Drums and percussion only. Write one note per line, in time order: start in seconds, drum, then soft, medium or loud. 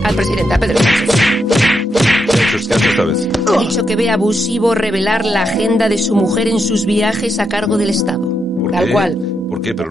0.09 snare loud
0.09 closed hi-hat medium
0.09 muted conga soft
0.09 high conga medium
0.39 closed hi-hat medium
0.39 high conga medium
0.39 low conga medium
0.55 kick medium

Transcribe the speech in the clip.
al presidente, a Pedro Sánchez. ¿Qué ha hecho, qué ha hecho esta vez? Ha dicho que ve abusivo revelar la agenda de su mujer en sus viajes a cargo del Estado. ¿Por Tal qué? cual. ¿Por qué? ¿Pero